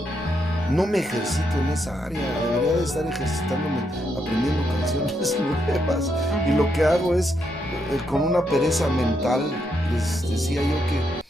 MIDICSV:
0, 0, Header, 1, 5, 480
1, 0, Start_track
1, 0, Tempo, 525855
1, 1667, Time_signature, 4, 2, 24, 8
1, 10234, End_track
2, 0, Start_track
2, 0, Title_t, "Clean electric guitar"
2, 0, Program_c, 0, 27
2, 2153, Note_on_c, 0, 74, 81
2, 2306, Note_off_c, 0, 74, 0
2, 2324, Note_on_c, 0, 71, 74
2, 2480, Note_off_c, 0, 71, 0
2, 2480, Note_on_c, 0, 69, 79
2, 2629, Note_off_c, 0, 69, 0
2, 2644, Note_on_c, 0, 66, 89
2, 2791, Note_off_c, 0, 66, 0
2, 2801, Note_on_c, 0, 66, 99
2, 3726, Note_off_c, 0, 66, 0
2, 4405, Note_on_c, 0, 75, 86
2, 4566, Note_off_c, 0, 75, 0
2, 4566, Note_on_c, 0, 73, 85
2, 4731, Note_off_c, 0, 73, 0
2, 4731, Note_on_c, 0, 71, 87
2, 4895, Note_off_c, 0, 71, 0
2, 4895, Note_on_c, 0, 68, 94
2, 5038, Note_off_c, 0, 68, 0
2, 5056, Note_on_c, 0, 66, 95
2, 5198, Note_off_c, 0, 66, 0
2, 5211, Note_on_c, 0, 63, 89
2, 5356, Note_off_c, 0, 63, 0
2, 5369, Note_on_c, 0, 61, 84
2, 5515, Note_off_c, 0, 61, 0
2, 5543, Note_on_c, 0, 64, 94
2, 6930, Note_off_c, 0, 64, 0
2, 7438, Note_on_c, 0, 75, 101
2, 7588, Note_off_c, 0, 75, 0
2, 7591, Note_on_c, 0, 73, 84
2, 7754, Note_off_c, 0, 73, 0
2, 7754, Note_on_c, 0, 71, 74
2, 7917, Note_off_c, 0, 71, 0
2, 7917, Note_on_c, 0, 68, 80
2, 8069, Note_off_c, 0, 68, 0
2, 8080, Note_on_c, 0, 66, 89
2, 8230, Note_off_c, 0, 66, 0
2, 8245, Note_on_c, 0, 63, 84
2, 8411, Note_off_c, 0, 63, 0
2, 8411, Note_on_c, 0, 61, 86
2, 8556, Note_off_c, 0, 61, 0
2, 8567, Note_on_c, 0, 66, 102
2, 8814, Note_off_c, 0, 66, 0
2, 10234, End_track
3, 0, Start_track
3, 0, Title_t, "Tonewheel organ"
3, 0, Program_c, 1, 16
3, 0, Note_on_c, 1, 73, 94
3, 221, Note_off_c, 1, 73, 0
3, 228, Note_on_c, 1, 75, 84
3, 527, Note_off_c, 1, 75, 0
3, 535, Note_on_c, 1, 78, 94
3, 1015, Note_on_c, 1, 57, 79
3, 1019, Note_on_c, 1, 61, 72
3, 1025, Note_on_c, 1, 63, 74
3, 1025, Note_on_c, 1, 66, 91
3, 1157, Note_on_c, 1, 77, 76
3, 1167, Note_off_c, 1, 78, 0
3, 1170, Note_off_c, 1, 57, 0
3, 1172, Note_off_c, 1, 61, 0
3, 1175, Note_off_c, 1, 63, 0
3, 1175, Note_off_c, 1, 66, 0
3, 1193, Note_off_c, 1, 77, 0
3, 1196, Note_on_c, 1, 78, 108
3, 1658, Note_off_c, 1, 78, 0
3, 1971, Note_on_c, 1, 61, 63
3, 1972, Note_on_c, 1, 57, 70
3, 1973, Note_on_c, 1, 63, 65
3, 1979, Note_on_c, 1, 66, 67
3, 1981, Note_on_c, 1, 68, 73
3, 2591, Note_off_c, 1, 61, 0
3, 2592, Note_off_c, 1, 57, 0
3, 2592, Note_off_c, 1, 63, 0
3, 2595, Note_off_c, 1, 66, 0
3, 2596, Note_off_c, 1, 68, 0
3, 3579, Note_on_c, 1, 59, 72
3, 3582, Note_on_c, 1, 61, 64
3, 3584, Note_on_c, 1, 66, 66
3, 3586, Note_on_c, 1, 63, 67
3, 3589, Note_on_c, 1, 68, 80
3, 4922, Note_off_c, 1, 59, 0
3, 4923, Note_off_c, 1, 61, 0
3, 4924, Note_off_c, 1, 66, 0
3, 4925, Note_off_c, 1, 63, 0
3, 4927, Note_off_c, 1, 68, 0
3, 5509, Note_on_c, 1, 59, 62
3, 5510, Note_on_c, 1, 61, 57
3, 5510, Note_on_c, 1, 62, 58
3, 5514, Note_on_c, 1, 68, 74
3, 5517, Note_on_c, 1, 66, 61
3, 5787, Note_off_c, 1, 59, 0
3, 5787, Note_off_c, 1, 61, 0
3, 5788, Note_off_c, 1, 62, 0
3, 5790, Note_off_c, 1, 68, 0
3, 5791, Note_off_c, 1, 66, 0
3, 6293, Note_on_c, 1, 59, 81
3, 6294, Note_on_c, 1, 61, 75
3, 6296, Note_on_c, 1, 62, 71
3, 6298, Note_on_c, 1, 66, 74
3, 6298, Note_on_c, 1, 68, 92
3, 6450, Note_off_c, 1, 59, 0
3, 6450, Note_off_c, 1, 61, 0
3, 6451, Note_off_c, 1, 62, 0
3, 6452, Note_off_c, 1, 66, 0
3, 6453, Note_off_c, 1, 68, 0
3, 7725, Note_on_c, 1, 57, 80
3, 7729, Note_on_c, 1, 61, 75
3, 7731, Note_on_c, 1, 63, 73
3, 7731, Note_on_c, 1, 66, 71
3, 7735, Note_on_c, 1, 68, 86
3, 8349, Note_off_c, 1, 57, 0
3, 8351, Note_off_c, 1, 61, 0
3, 8352, Note_off_c, 1, 63, 0
3, 8352, Note_off_c, 1, 66, 0
3, 8354, Note_off_c, 1, 68, 0
3, 8382, Note_on_c, 1, 57, 77
3, 8388, Note_on_c, 1, 63, 68
3, 8389, Note_on_c, 1, 61, 64
3, 8391, Note_on_c, 1, 66, 68
3, 8396, Note_on_c, 1, 71, 78
3, 8664, Note_off_c, 1, 57, 0
3, 8667, Note_off_c, 1, 61, 0
3, 8667, Note_off_c, 1, 63, 0
3, 8668, Note_off_c, 1, 66, 0
3, 8671, Note_off_c, 1, 71, 0
3, 9333, Note_on_c, 1, 58, 81
3, 9336, Note_on_c, 1, 60, 74
3, 9337, Note_on_c, 1, 61, 72
3, 9339, Note_on_c, 1, 67, 84
3, 9342, Note_on_c, 1, 65, 72
3, 9619, Note_off_c, 1, 58, 0
3, 9621, Note_off_c, 1, 60, 0
3, 9621, Note_off_c, 1, 61, 0
3, 9622, Note_off_c, 1, 67, 0
3, 9624, Note_off_c, 1, 65, 0
3, 9643, Note_on_c, 1, 73, 69
3, 9646, Note_on_c, 1, 62, 71
3, 9647, Note_on_c, 1, 59, 76
3, 9649, Note_on_c, 1, 66, 69
3, 9653, Note_on_c, 1, 68, 84
3, 10234, Note_off_c, 1, 59, 0
3, 10234, Note_off_c, 1, 62, 0
3, 10234, Note_off_c, 1, 66, 0
3, 10234, Note_off_c, 1, 68, 0
3, 10234, Note_off_c, 1, 73, 0
3, 10234, End_track
4, 0, Start_track
4, 0, Title_t, "Overdriven electric guitar"
4, 0, Program_c, 2, 29
4, 54, Note_on_c, 2, 68, 105
4, 57, Note_on_c, 2, 63, 87
4, 63, Note_on_c, 2, 57, 85
4, 68, Note_on_c, 2, 47, 75
4, 218, Note_off_c, 2, 47, 0
4, 224, Note_off_c, 2, 57, 0
4, 224, Note_off_c, 2, 63, 0
4, 226, Note_off_c, 2, 68, 0
4, 228, Note_on_c, 2, 47, 74
4, 235, Note_on_c, 2, 57, 87
4, 235, Note_on_c, 2, 63, 88
4, 239, Note_on_c, 2, 68, 94
4, 588, Note_off_c, 2, 47, 0
4, 591, Note_off_c, 2, 57, 0
4, 591, Note_off_c, 2, 63, 0
4, 593, Note_off_c, 2, 68, 0
4, 1004, Note_on_c, 2, 68, 93
4, 1008, Note_on_c, 2, 63, 93
4, 1009, Note_on_c, 2, 57, 85
4, 1012, Note_on_c, 2, 47, 82
4, 1168, Note_off_c, 2, 47, 0
4, 1168, Note_off_c, 2, 57, 0
4, 1171, Note_off_c, 2, 63, 0
4, 1174, Note_off_c, 2, 68, 0
4, 1179, Note_on_c, 2, 47, 78
4, 1179, Note_on_c, 2, 57, 73
4, 1182, Note_on_c, 2, 63, 75
4, 1185, Note_on_c, 2, 68, 80
4, 1543, Note_off_c, 2, 47, 0
4, 1543, Note_off_c, 2, 57, 0
4, 1545, Note_off_c, 2, 63, 0
4, 1546, Note_off_c, 2, 68, 0
4, 1964, Note_on_c, 2, 68, 96
4, 1970, Note_on_c, 2, 63, 89
4, 1973, Note_on_c, 2, 57, 84
4, 1977, Note_on_c, 2, 47, 68
4, 2117, Note_off_c, 2, 47, 0
4, 2124, Note_off_c, 2, 57, 0
4, 2124, Note_off_c, 2, 63, 0
4, 2128, Note_on_c, 2, 47, 70
4, 2131, Note_off_c, 2, 68, 0
4, 2135, Note_on_c, 2, 57, 70
4, 2135, Note_on_c, 2, 63, 76
4, 2142, Note_on_c, 2, 68, 81
4, 2498, Note_off_c, 2, 47, 0
4, 2502, Note_off_c, 2, 57, 0
4, 2502, Note_off_c, 2, 63, 0
4, 2505, Note_off_c, 2, 68, 0
4, 2928, Note_on_c, 2, 68, 94
4, 2932, Note_on_c, 2, 63, 85
4, 2936, Note_on_c, 2, 57, 77
4, 2937, Note_on_c, 2, 47, 68
4, 3091, Note_off_c, 2, 47, 0
4, 3097, Note_off_c, 2, 57, 0
4, 3098, Note_off_c, 2, 63, 0
4, 3102, Note_on_c, 2, 47, 65
4, 3104, Note_off_c, 2, 68, 0
4, 3108, Note_on_c, 2, 57, 81
4, 3109, Note_on_c, 2, 63, 74
4, 3115, Note_on_c, 2, 68, 78
4, 3465, Note_off_c, 2, 47, 0
4, 3468, Note_off_c, 2, 57, 0
4, 3469, Note_off_c, 2, 63, 0
4, 3472, Note_off_c, 2, 68, 0
4, 3891, Note_on_c, 2, 68, 93
4, 3894, Note_on_c, 2, 57, 86
4, 3894, Note_on_c, 2, 63, 92
4, 3900, Note_on_c, 2, 47, 79
4, 4053, Note_off_c, 2, 47, 0
4, 4058, Note_off_c, 2, 63, 0
4, 4059, Note_off_c, 2, 57, 0
4, 4062, Note_off_c, 2, 68, 0
4, 4064, Note_on_c, 2, 47, 75
4, 4069, Note_on_c, 2, 63, 80
4, 4070, Note_on_c, 2, 57, 80
4, 4073, Note_on_c, 2, 68, 92
4, 4427, Note_off_c, 2, 47, 0
4, 4429, Note_off_c, 2, 63, 0
4, 4430, Note_off_c, 2, 57, 0
4, 4431, Note_off_c, 2, 68, 0
4, 4853, Note_on_c, 2, 68, 88
4, 4854, Note_on_c, 2, 63, 89
4, 4859, Note_on_c, 2, 57, 83
4, 4862, Note_on_c, 2, 47, 75
4, 5010, Note_off_c, 2, 47, 0
4, 5019, Note_off_c, 2, 57, 0
4, 5021, Note_on_c, 2, 47, 70
4, 5022, Note_off_c, 2, 63, 0
4, 5025, Note_off_c, 2, 68, 0
4, 5030, Note_on_c, 2, 57, 74
4, 5033, Note_on_c, 2, 63, 78
4, 5036, Note_on_c, 2, 68, 85
4, 5385, Note_off_c, 2, 47, 0
4, 5390, Note_off_c, 2, 57, 0
4, 5391, Note_off_c, 2, 63, 0
4, 5393, Note_off_c, 2, 68, 0
4, 5809, Note_on_c, 2, 68, 95
4, 5809, Note_on_c, 2, 73, 101
4, 5813, Note_on_c, 2, 62, 83
4, 5818, Note_on_c, 2, 52, 71
4, 5967, Note_off_c, 2, 52, 0
4, 5970, Note_off_c, 2, 62, 0
4, 5972, Note_off_c, 2, 68, 0
4, 5976, Note_off_c, 2, 73, 0
4, 5977, Note_on_c, 2, 52, 69
4, 5981, Note_on_c, 2, 62, 72
4, 5983, Note_on_c, 2, 68, 83
4, 5987, Note_on_c, 2, 73, 89
4, 6344, Note_off_c, 2, 52, 0
4, 6345, Note_off_c, 2, 62, 0
4, 6346, Note_off_c, 2, 68, 0
4, 6348, Note_off_c, 2, 73, 0
4, 6768, Note_on_c, 2, 73, 93
4, 6775, Note_on_c, 2, 62, 76
4, 6777, Note_on_c, 2, 68, 79
4, 6779, Note_on_c, 2, 52, 69
4, 6928, Note_off_c, 2, 52, 0
4, 6934, Note_off_c, 2, 62, 0
4, 6938, Note_off_c, 2, 73, 0
4, 6939, Note_off_c, 2, 68, 0
4, 6939, Note_on_c, 2, 52, 74
4, 6945, Note_on_c, 2, 62, 75
4, 6949, Note_on_c, 2, 73, 84
4, 6950, Note_on_c, 2, 68, 76
4, 7305, Note_off_c, 2, 52, 0
4, 7307, Note_off_c, 2, 62, 0
4, 7310, Note_off_c, 2, 68, 0
4, 7310, Note_off_c, 2, 73, 0
4, 7734, Note_on_c, 2, 68, 93
4, 7736, Note_on_c, 2, 63, 84
4, 7740, Note_on_c, 2, 57, 83
4, 7745, Note_on_c, 2, 47, 70
4, 7891, Note_off_c, 2, 47, 0
4, 7892, Note_off_c, 2, 57, 0
4, 7897, Note_off_c, 2, 63, 0
4, 7900, Note_off_c, 2, 68, 0
4, 7902, Note_on_c, 2, 47, 73
4, 7902, Note_on_c, 2, 57, 81
4, 7908, Note_on_c, 2, 63, 80
4, 7911, Note_on_c, 2, 68, 81
4, 8266, Note_off_c, 2, 47, 0
4, 8266, Note_off_c, 2, 57, 0
4, 8269, Note_off_c, 2, 63, 0
4, 8271, Note_off_c, 2, 68, 0
4, 8690, Note_on_c, 2, 68, 84
4, 8694, Note_on_c, 2, 63, 93
4, 8699, Note_on_c, 2, 57, 77
4, 8701, Note_on_c, 2, 47, 78
4, 8856, Note_off_c, 2, 47, 0
4, 8859, Note_off_c, 2, 57, 0
4, 8862, Note_off_c, 2, 63, 0
4, 8866, Note_off_c, 2, 68, 0
4, 8867, Note_on_c, 2, 47, 72
4, 8870, Note_on_c, 2, 57, 73
4, 8873, Note_on_c, 2, 63, 77
4, 8876, Note_on_c, 2, 68, 80
4, 9229, Note_off_c, 2, 47, 0
4, 9230, Note_off_c, 2, 57, 0
4, 9231, Note_off_c, 2, 63, 0
4, 9233, Note_off_c, 2, 68, 0
4, 9648, Note_on_c, 2, 68, 90
4, 9648, Note_on_c, 2, 73, 96
4, 9654, Note_on_c, 2, 52, 74
4, 9657, Note_on_c, 2, 62, 74
4, 9812, Note_off_c, 2, 52, 0
4, 9815, Note_off_c, 2, 62, 0
4, 9818, Note_off_c, 2, 68, 0
4, 9822, Note_off_c, 2, 73, 0
4, 9823, Note_on_c, 2, 52, 83
4, 9826, Note_on_c, 2, 62, 73
4, 9828, Note_on_c, 2, 68, 76
4, 9833, Note_on_c, 2, 73, 83
4, 10187, Note_off_c, 2, 52, 0
4, 10188, Note_off_c, 2, 62, 0
4, 10189, Note_off_c, 2, 68, 0
4, 10191, Note_off_c, 2, 73, 0
4, 10234, End_track
5, 0, Start_track
5, 0, Title_t, "Fingered electric bass"
5, 0, Program_c, 3, 33
5, 0, Note_on_c, 3, 35, 96
5, 180, Note_off_c, 3, 35, 0
5, 226, Note_on_c, 3, 40, 100
5, 658, Note_off_c, 3, 40, 0
5, 704, Note_on_c, 3, 44, 94
5, 1137, Note_off_c, 3, 44, 0
5, 1184, Note_on_c, 3, 40, 98
5, 1617, Note_off_c, 3, 40, 0
5, 1659, Note_on_c, 3, 35, 88
5, 1940, Note_off_c, 3, 35, 0
5, 1974, Note_on_c, 3, 35, 80
5, 2129, Note_off_c, 3, 35, 0
5, 2145, Note_on_c, 3, 35, 95
5, 2423, Note_off_c, 3, 35, 0
5, 2452, Note_on_c, 3, 39, 86
5, 2608, Note_off_c, 3, 39, 0
5, 2628, Note_on_c, 3, 35, 83
5, 2905, Note_off_c, 3, 35, 0
5, 2937, Note_on_c, 3, 39, 87
5, 3091, Note_off_c, 3, 39, 0
5, 3103, Note_on_c, 3, 42, 94
5, 3537, Note_off_c, 3, 42, 0
5, 3587, Note_on_c, 3, 35, 88
5, 4019, Note_off_c, 3, 35, 0
5, 4069, Note_on_c, 3, 40, 99
5, 4500, Note_off_c, 3, 40, 0
5, 4554, Note_on_c, 3, 44, 87
5, 4983, Note_off_c, 3, 44, 0
5, 5029, Note_on_c, 3, 40, 92
5, 5461, Note_off_c, 3, 40, 0
5, 5503, Note_on_c, 3, 28, 93
5, 5783, Note_off_c, 3, 28, 0
5, 5822, Note_on_c, 3, 28, 85
5, 5975, Note_off_c, 3, 28, 0
5, 5991, Note_on_c, 3, 28, 100
5, 6268, Note_off_c, 3, 28, 0
5, 6306, Note_on_c, 3, 32, 94
5, 6457, Note_off_c, 3, 32, 0
5, 6474, Note_on_c, 3, 28, 90
5, 6750, Note_off_c, 3, 28, 0
5, 6788, Note_on_c, 3, 32, 88
5, 6938, Note_off_c, 3, 32, 0
5, 6954, Note_on_c, 3, 35, 97
5, 7384, Note_off_c, 3, 35, 0
5, 7428, Note_on_c, 3, 35, 94
5, 7860, Note_off_c, 3, 35, 0
5, 7902, Note_on_c, 3, 40, 101
5, 8337, Note_off_c, 3, 40, 0
5, 8385, Note_on_c, 3, 44, 87
5, 8819, Note_off_c, 3, 44, 0
5, 8865, Note_on_c, 3, 40, 93
5, 9299, Note_off_c, 3, 40, 0
5, 9343, Note_on_c, 3, 28, 97
5, 9624, Note_off_c, 3, 28, 0
5, 9658, Note_on_c, 3, 28, 85
5, 9812, Note_off_c, 3, 28, 0
5, 9835, Note_on_c, 3, 28, 93
5, 10110, Note_off_c, 3, 28, 0
5, 10147, Note_on_c, 3, 32, 90
5, 10234, Note_off_c, 3, 32, 0
5, 10234, End_track
0, 0, End_of_file